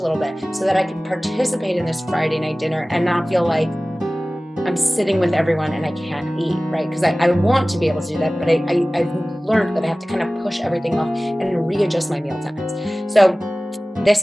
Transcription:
0.00 0.67 C3 medium
0.14 0.37 A3 soft
0.14 0.37 D#4 medium
0.14 0.37 G4 medium
0.42 1.20 G#3 medium
0.42 1.20 D#4 medium
0.42 1.21 F#4 medium
0.70 1.77 E3 medium
1.24 1.79 G#3 medium
1.24 1.79 D#4 medium
1.24 1.80 F#4 medium
1.79 2.87 B2 medium
2.07 2.86 G#3 medium
2.07 2.86 D#4 medium
2.07 2.86 F#4 medium
2.90 3.98 A#2 medium
2.90 3.41 E3 medium
2.90 3.41 G#3 medium
2.90 3.42 C#4 medium
3.45 3.98 E3 medium
3.45 3.99 G#3 soft
3.45 3.99 C#4 medium
4.00 5.08 D#3 medium
4.00 4.36 B3 soft
4.00 4.36 C#4 soft
4.00 4.37 G4 medium
4.56 5.09 B3 medium
4.56 5.09 C#4 soft
4.56 5.10 G4 medium
5.11 6.19 G#2 medium
5.11 5.47 F#3 medium
5.11 5.47 B3 medium
5.11 5.47 D#4 medium
5.66 6.45 F#3 medium
5.66 6.45 B3 medium
5.66 6.45 D#4 medium
6.21 7.29 D#3 medium
6.49 7.00 F#3 medium
6.49 7.01 B3 medium
6.49 7.01 D#4 medium
7.05 7.83 F3 medium
7.05 7.84 B3 medium
7.05 7.84 C#4 medium
7.33 8.40 G2 medium
7.87 8.04 F3 medium
7.87 8.04 B3 medium
7.87 8.04 C#4 soft
8.14 8.93 F3 medium
8.14 8.93 B3 medium
8.14 8.94 C#4 medium
8.42 9.50 D3 medium
8.98 9.35 F3 soft
8.98 9.35 B3 medium
8.98 9.36 C#4 medium
9.53 10.61 F#3 medium
9.53 9.89 A#3 medium
9.53 9.89 F4 medium
9.53 9.89 G#4 medium
10.09 10.87 A#3 medium
10.09 10.87 F4 soft
10.09 10.88 G#4 medium
10.63 11.71 C#3 medium
10.91 11.70 A#3 medium
10.91 11.70 F4 medium
10.91 11.70 G#4 medium
11.74 12.82 D#3 medium
11.74 12.10 C#4 soft
11.74 12.10 F#4 soft
11.74 12.10 A4 medium
12.30 12.46 C#4 soft
12.30 12.46 F#4 medium
12.30 12.46 A4 medium
12.58 13.36 C4 medium
12.58 13.36 F#4 medium
12.84 13.92 G#3 medium
13.40 13.93 C4 medium
13.40 13.93 F#4 medium
13.40 13.93 A4 medium
13.95 14.07 C#3 medium
13.95 14.07 G#3 soft
13.95 14.07 B3 medium
13.95 14.07 E4 medium

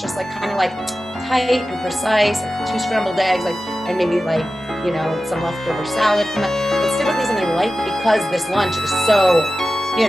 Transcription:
0.03 0.40 F#1 medium
0.03 0.40 F#2 medium
0.03 0.62 A5 medium
0.41 0.74 A3 soft
0.41 0.74 C#4 soft
0.41 0.74 F#4 soft
0.61 0.80 F#5 medium
0.77 1.10 A3 soft
0.77 1.10 C#4 soft
0.77 1.10 F#4 medium
0.77 1.16 E5 medium
1.15 1.49 F2 medium
1.15 1.69 F5 medium
1.51 1.83 B3 medium
1.51 1.83 C#4 soft
1.51 1.84 G#4 soft
1.70 1.89 F#5 medium
1.87 2.20 B3 soft
1.87 2.20 C#4 soft
1.87 2.20 G#4 soft
1.87 2.25 G#5 medium
2.23 2.57 F#1 medium
2.23 2.58 F#2 medium
2.23 3.30 F#5 loud
2.59 2.91 A3 soft
2.59 2.91 C#4 medium
2.59 2.91 A4 medium
2.95 3.26 A3 soft
2.95 3.27 C#4 soft
2.95 3.27 A4 medium
3.29 3.62 A3 medium
3.29 3.63 C#4 medium
3.29 3.63 A4 medium
3.29 3.87 B5 medium
3.67 3.98 A3 medium
3.67 3.98 C#4 soft
3.67 3.99 A4 medium
3.86 4.03 A5 medium
4.01 4.33 A3 soft
4.01 4.33 C#4 soft
4.01 4.33 A4 soft
4.01 4.37 D5 medium
4.36 4.68 C#2 medium
4.36 4.88 E5 medium
4.68 4.99 C#4 medium
4.68 4.99 E4 medium
4.68 4.99 G#4 medium
4.87 5.04 C#5 medium
5.02 5.33 C#4 soft
5.02 5.33 E4 medium
5.02 5.33 G#4 medium
5.02 5.35 B4 medium
5.35 5.68 C2 medium
5.35 5.85 C5 medium
5.69 5.99 D#4 medium
5.69 5.99 F#4 medium
5.69 6.00 G#4 medium
5.88 6.04 C#5 loud
6.03 6.33 D#4 medium
6.03 6.34 F#4 medium
6.03 6.34 G#4 medium
6.03 6.38 D#5 loud
6.36 6.69 C#2 medium
6.36 7.07 C#5 loud
6.71 7.02 C#4 medium
6.71 7.03 E4 medium
6.71 7.03 G#4 medium
7.05 7.38 C#4 medium
7.05 7.38 E4 medium
7.05 7.39 G#4 medium
7.05 7.43 A5 loud
7.41 7.75 C#4 medium
7.41 7.75 E4 medium
7.41 7.75 G#4 medium
7.41 8.55 G#5 loud
7.78 8.13 C#4 medium
7.78 8.13 E4 medium
7.78 8.14 G#4 medium
8.18 8.52 C#4 medium
8.18 8.52 E4 medium
8.18 8.52 G#4 medium
8.54 8.89 F#1 medium
8.54 8.90 F#2 medium
8.54 9.60 E6 loud
8.91 9.22 C#4 medium
8.91 9.22 F#4 medium
8.91 9.22 A4 medium
9.26 9.57 C#4 medium
9.26 9.57 F#4 medium
9.26 9.57 A4 medium
9.59 9.89 C#4 medium
9.59 9.89 F#4 medium
9.59 9.89 A4 medium
9.59 10.07 C#6 loud
9.92 10.07 C#4 medium
9.92 10.07 F#4 medium
9.92 10.07 A4 medium

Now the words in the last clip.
just like kind of like tight and precise or two scrambled eggs like and maybe like you know some leftover salad from that. It's typically something light because this lunch is so you